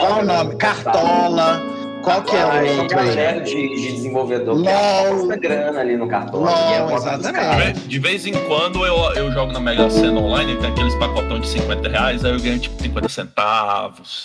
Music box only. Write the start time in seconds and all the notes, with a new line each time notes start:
0.22 G#4
1.03 F#4
2.25 A4
2.65 F#4
3.46 G#4
4.27 F#4
5.49 A4
7.52 F#4
8.33 C#5
9.95 E4
10.36 C#5
10.77 F#4
11.58 C#5